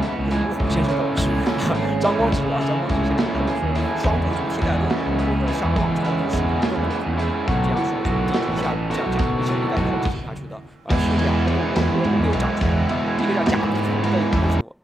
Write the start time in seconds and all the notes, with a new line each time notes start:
Already playing: C#3 E3 G#3 B3 C#4 E4
0.02 B4, closed hi-hat
0.18 C#2
0.31 E3 G#3 C#4 E4, closed hi-hat
0.60 C#2 C#3 E3 A3 C#4 E4, kick, closed hi-hat
0.88 E3 A3 C#4 E4, closed hi-hat
1.16 C#2 E3 A3 C#4 E4, kick, closed hi-hat
1.46 E3 A3 C#4 E4, snare, closed hi-hat
1.62 G#1
1.75 G#4, closed hi-hat
2.03 E3 A3 C#4 E4, closed hi-hat
2.18 C#2
2.32 C#3 E3 A3 C#4 E4, kick, closed hi-hat
2.60 E3 A3 C#4 E4, closed hi-hat
2.89 C#2 E3 A3 C#4 E4, kick, closed hi-hat
3.18 E3 A3 C#4 E4, snare, closed hi-hat
3.34 C#2
3.48 G#4, closed hi-hat
3.62 D#2
3.75 E3 A3 C#4 E4, closed hi-hat
4.04 E2 E3 G#3 B3 E4 G#4 C#5 E5 B5, kick, closed hi-hat
4.33 E3 G#3 B3 C#4 E4, closed hi-hat
4.61 E2 E3 G#3 B3 E4 G#4, kick, closed hi-hat
4.90 E3 G#3 B3 C#4 E4, snare, closed hi-hat
5.06 C#2
5.19 B4, closed hi-hat
5.47 E3 G#3 B3 E4 G#4, closed hi-hat
5.63 E2
5.76 E3 G#3 B3 E4, kick, closed hi-hat
6.03 E3 G#3 B3 C#4 E4, closed hi-hat
6.32 E2 E3 G#3 B3 E4 G#4, kick, closed hi-hat
6.61 E3 G#3 B3 C#4 E4, snare, closed hi-hat
6.77 E2
6.90 B4, closed hi-hat
7.06 E2
7.18 E3 G#3 B3 E4 G#4, closed hi-hat
7.47 B1 B2 D#3 A3 B3 F#4 A4 F#5 B5, kick, closed hi-hat
7.76 D#3 A3 B3 E4 F#4, closed hi-hat
8.05 B1 D#3 A3 B3 F#4, kick, closed hi-hat
8.33 D#3 A3 B3 E4 F#4, snare, closed hi-hat
8.48 A1
8.62 B4, closed hi-hat
8.90 D#3 A3 B3 F#4, closed hi-hat
9.06 B1
9.19 B2 D#3 A3 B3 F#4, kick, closed hi-hat
9.48 D#3 A3 B3 E4 F#4, closed hi-hat
9.77 B1 D#3 A3 B3 F#4, kick, closed hi-hat
10.05 kick, crash
10.90 E2 B2 E3 G#3 B3 E4, kick, crash, tambourine
11.05 tambourine
11.18 E2 B2 E3 G#3 B3 E4, ride
11.34 tambourine
11.46 E2 B2 E3 G#3 B3 E4, ride
11.75 E2 B2 E3 G#3 B3 E4, snare, ride, tambourine
11.91 E3
12.04 G#2, ride, tambourine
12.19 E2
12.33 B1 E2 B2 E3 G#3 B3 E4, ride
12.48 tambourine
12.61 E2 B2 E3 G#3 B3 E4, kick, ride, tambourine
12.77 tambourine
12.89 E2 B2 E3 G#3 B3 E4, ride
13.07 tambourine
13.19 E2 B2 E3 G#3 B3 E4, ride
13.46 E2 G#2 B2 E3 G#3 B3 E4, snare, ride, tambourine
13.63 G#2
13.75 ride, tambourine
14.03 E2 B2 E3 G#3 B3 E4, ride
14.32 E2 E3 G#3 C#4 E4, kick, ride, tambourine
14.48 tambourine